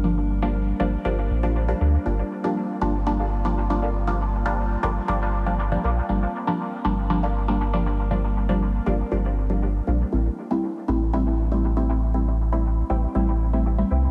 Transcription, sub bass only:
X:1
M:4/4
L:1/8
Q:1/4=119
K:Gdor
V:1 name="Sub bass" clef=bass
G,,,3 G,,, G,,, A,,,2 D,, | G,,, z2 G,,,4- G,,,- | G,,,3 G,,, G,,,3 B,,, | G,,, z2 G,,,4- G,,,- |
G,,,3 G,,, G,,,3 B,,, | A,,, z2 A,,,4- A,,,- | A,,,3 A,,, A,,,3 C,, |]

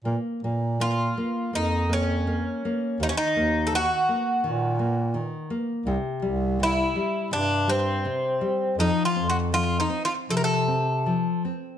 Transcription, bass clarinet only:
X:1
M:4/4
L:1/16
Q:1/4=82
K:Bbm
V:1 name="Bass clarinet" clef=bass
B,, z B,,6 F,,8 | E,, z E,,4 z2 B,,8 | C,, z C,,6 =G,,6 z2 | F,, z F,,6 C,8 |]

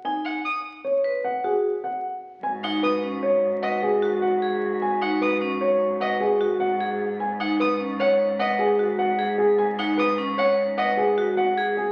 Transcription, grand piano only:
X:1
M:6/4
L:1/8
Q:1/4=151
K:G#m
V:1 name="Grand piano"
g z3 c z f G z f z2 | g z B z c z f G z f z2 | g z B z c z f G z f z2 | g z B z c z f G z f z G |
g z B z c z f G z f z G |]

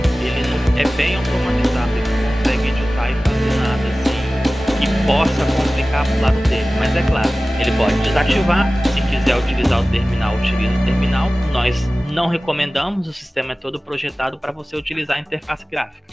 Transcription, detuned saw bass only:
X:1
M:4/4
L:1/16
Q:"Swing 16ths" 1/4=75
K:Bphr
V:1 name="Detuned saw bass" clef=bass
B,,,6- B,,, A,,,3 A,,,6 | C,,6- C,, A,,,3 C,,6 | C,,6- C,, A,,,3 A,,,6 | B,,,12 z4 |]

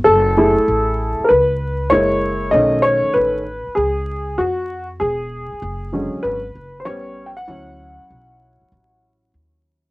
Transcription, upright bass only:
X:1
M:4/4
L:1/16
Q:"Swing 16ths" 1/4=97
K:F#m
V:1 name="Upright bass" clef=bass
F,,,3 z A,,,3 z C,,4 F,,,4 | B,,,3 z A,,,3 z C,,4 ^E,,4 | E,,,3 z F,,,3 z G,,,2 F,,,2 A,,,4 | D,,3 z B,,,3 z A,,,4 ^D,,4 |]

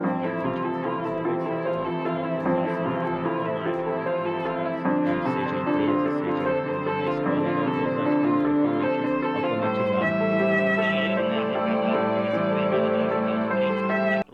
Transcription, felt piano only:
X:1
M:3/4
L:1/8
Q:1/4=76
K:F
V:1 name="Felt piano"
F,, C, E A c A | F,, C, E A c A | F,, C, D A c A | F,, C, D A c A |
A,, E, G A c A | A,, E, G A c A |]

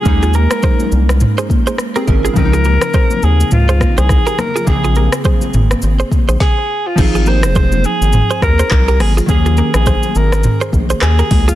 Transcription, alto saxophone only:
X:1
M:4/4
L:1/16
Q:"Swing 16ths" 1/4=104
K:Ab
V:1 name="Alto saxophone"
A2 B4 z8 z2 | B6 A2 F3 A3 B2 | A4 z8 A3 F- | F2 c4 A4 B4 A2 |
A3 A3 B4 z2 A3 F |]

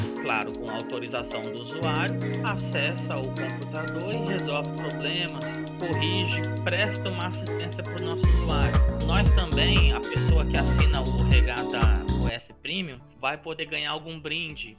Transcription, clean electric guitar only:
X:1
M:4/4
L:1/16
Q:1/4=117
K:Bbphr
V:1 name="Clean electric guitar"
z [DAB] z3 [DAB]3 z2 [DAd]2 z [DAB] [=B,^C^D^A]2 | z [=B,^C^DA] z3 [B,CD^A]3 z2 [B,CDF]2 z [B,CDA]2 z | z [DEG] z3 [DEG]3 z2 [DEG]2 z [DEF] [CGA]2 | z [CGc] z3 [CGc]3 z2 [CGA]2 z [CGA]2 z |
[FABd]2 z [FABe]3 z2 [FABe] z4 z [^D^A=B^c]2- | [^D^A=B^c]2 z [DABc]3 z2 [DAB^d] z6 z |]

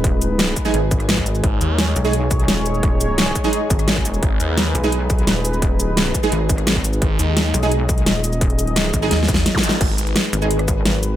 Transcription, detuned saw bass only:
X:1
M:4/4
L:1/8
Q:1/4=172
K:G#m
V:1 name="Detuned saw bass" clef=bass
z8 | G,,, D,,2 z4 z | z8 | G,,, D,,2 z4 z |
z8 | G,,, D,,2 z4 z | z4 D,,2 z2 | G,,,2 z6 |]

